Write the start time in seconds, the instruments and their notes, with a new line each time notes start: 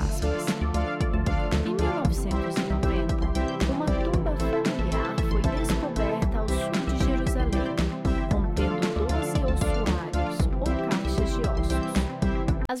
Already playing: analog synth pad D3 F3 A3 F4 A4
0.09 synth arpeggio sound A3
0.22 analog synth bass D2, synth arpeggio sound F3, analog polysynth D4 F4 A4 D5 F5, closed hi-hat
0.35 synth arpeggio sound F4
0.48 synth arpeggio sound A3, snare, closed hi-hat
0.61 analog synth bass D2, synth arpeggio sound D5
0.74 analog synth bass D2, analog polysynth D4 F4 A4 D5 F5, synth arpeggio sound F4, closed hi-hat
0.87 synth arpeggio sound F5
1.00 synth arpeggio sound D5, kick, closed hi-hat
1.13 analog synth bass D2, synth arpeggio sound A5
1.26 analog synth bass D2, analog polysynth D4 F4 A4 D5 F5, synth arpeggio sound F5, kick, closed hi-hat
1.40 synth arpeggio sound F6
1.52 analog synth bass D2, synth arpeggio sound D3, snare, closed hi-hat
1.66 synth arpeggio sound A3
1.79 analog synth bass D2, synth arpeggio sound F3, analog polysynth D4 F4 A4 D5 F5, closed hi-hat
1.92 synth arpeggio sound F4
2.05 analog synth bass C2, analog synth pad C3 E3 G3 E4 G4, synth arpeggio sound E3, kick, closed hi-hat
2.18 synth arpeggio sound C4
2.31 analog synth bass C2, synth arpeggio sound G3, analog polysynth C4 E4 G4 C5 E5, closed hi-hat
2.44 synth arpeggio sound G4
2.57 synth arpeggio sound C4, snare, closed hi-hat
2.70 analog synth bass C2, synth arpeggio sound E5
2.83 analog synth bass C2, analog polysynth C4 E4 G4 C5 E5, synth arpeggio sound G4, kick, closed hi-hat
2.96 synth arpeggio sound G5
3.09 synth arpeggio sound E5, kick, closed hi-hat
3.22 analog synth bass C2, synth arpeggio sound C6
3.35 analog synth bass C2, analog polysynth C4 E4 G4 C5 E5, synth arpeggio sound G5, closed hi-hat
3.48 synth arpeggio sound G6
3.61 analog synth bass C2, synth arpeggio sound E3, snare, closed hi-hat
3.74 synth arpeggio sound C4
3.87 analog synth bass C2, synth arpeggio sound G3, analog polysynth C4 E4 G4 C5 D5, kick, closed hi-hat
4.01 synth arpeggio sound G4
4.14 analog synth bass A1, synth arpeggio sound E3, analog synth pad A3 A4, kick, closed hi-hat
4.27 synth arpeggio sound C4
4.40 analog synth bass A1, synth arpeggio sound A3, analog polysynth C4 E4 A4 C5 E5, closed hi-hat
4.53 synth arpeggio sound A4
4.66 synth arpeggio sound C4, snare, closed hi-hat
4.79 analog synth bass A1, synth arpeggio sound E5
4.92 analog synth bass A1, analog polysynth C4 E4 A4 C5 E5, synth arpeggio sound A4, closed hi-hat
5.05 synth arpeggio sound A5
5.18 synth arpeggio sound E5, kick, closed hi-hat
5.31 analog synth bass A1, synth arpeggio sound C6
5.44 analog synth bass A1, analog polysynth C4 E4 A4 C5 E5, synth arpeggio sound A5, kick, closed hi-hat
5.57 synth arpeggio sound A6
5.70 analog synth bass A1, synth arpeggio sound E3, snare, closed hi-hat
5.83 synth arpeggio sound C4
5.96 analog synth bass A1, synth arpeggio sound A3, analog polysynth C4 E4 A4 C5 E5, closed hi-hat
6.09 synth arpeggio sound A4
6.22 analog synth bass C2, synth arpeggio sound E3, analog synth pad G3 G4, kick, closed hi-hat
6.35 synth arpeggio sound C4
6.48 analog synth bass C2, synth arpeggio sound G3, analog polysynth C4 E4 G4 C5 E5, closed hi-hat
6.61 synth arpeggio sound G4
6.74 synth arpeggio sound C4, snare, closed hi-hat
6.87 analog synth bass C2, synth arpeggio sound E5
7.00 analog synth bass C2, analog polysynth C4 E4 G4 C5 E5, synth arpeggio sound G4, kick, closed hi-hat
7.13 synth arpeggio sound G5
7.27 synth arpeggio sound E5, kick, closed hi-hat
7.40 analog synth bass C2, synth arpeggio sound C6
7.53 analog synth bass C2, analog polysynth C4 E4 G4 C5 D5, synth arpeggio sound G5, closed hi-hat
7.66 synth arpeggio sound G6
7.79 analog synth bass C2, synth arpeggio sound E3, snare, closed hi-hat
7.92 synth arpeggio sound C4
8.05 analog synth bass C2, synth arpeggio sound G3, analog polysynth C4 E4 G4 C5 E5, kick, open hi-hat
8.18 synth arpeggio sound G4
8.31 analog synth bass D2, synth arpeggio sound D3, analog synth pad D3 F3 A3 F4 A4, kick, closed hi-hat
8.44 synth arpeggio sound A3
8.57 analog synth bass D2, synth arpeggio sound F3, analog polysynth D4 F4 A4 D5 F5, closed hi-hat
8.70 synth arpeggio sound F4
8.83 synth arpeggio sound A3, snare, closed hi-hat
8.96 analog synth bass D2, synth arpeggio sound D5
9.09 analog synth bass D2, analog polysynth D4 F4 A4 D5 F5, synth arpeggio sound F4, closed hi-hat
9.22 synth arpeggio sound F5
9.35 synth arpeggio sound D5, kick, closed hi-hat
9.48 analog synth bass D2, synth arpeggio sound A5
9.61 analog synth bass D2, analog polysynth D4 F4 A4 D5 F5, synth arpeggio sound F5, kick, closed hi-hat
9.74 synth arpeggio sound F6
9.87 analog synth bass D2, synth arpeggio sound D3, snare, closed hi-hat
10.00 synth arpeggio sound A3
10.13 analog synth bass D2, synth arpeggio sound F3, analog polysynth D4 F4 A4 D5 F5, closed hi-hat
10.26 synth arpeggio sound F4
10.39 analog synth bass C2, analog synth pad C3 E3 G3 E4 G4, synth arpeggio sound E3, kick, closed hi-hat
10.53 synth arpeggio sound C4
10.66 analog synth bass C2, synth arpeggio sound G3, analog polysynth C4 E4 G4 C5 E5, closed hi-hat
10.79 synth arpeggio sound G4
10.92 synth arpeggio sound C4, snare, closed hi-hat
11.05 analog synth bass C2, synth arpeggio sound E5
11.18 analog synth bass C2, analog polysynth C4 E4 G4 C5 E5, synth arpeggio sound G4, kick, closed hi-hat
11.31 synth arpeggio sound G5
11.44 synth arpeggio sound E5, kick, closed hi-hat
11.57 analog synth bass C2, synth arpeggio sound C6
11.70 analog synth bass C2, analog polysynth C4 E4 G4 C5 E5, synth arpeggio sound G5, closed hi-hat
11.83 synth arpeggio sound G6
11.96 analog synth bass C2, synth arpeggio sound E3, snare, closed hi-hat
12.09 synth arpeggio sound C4
12.22 analog synth bass C2, synth arpeggio sound G3, analog polysynth C4 E4 G4 C5 E5, kick, closed hi-hat
12.35 synth arpeggio sound G4
12.48 analog synth bass A1, synth arpeggio sound E3, analog synth pad E3 A3 A4, kick, closed hi-hat
12.61 synth arpeggio sound C4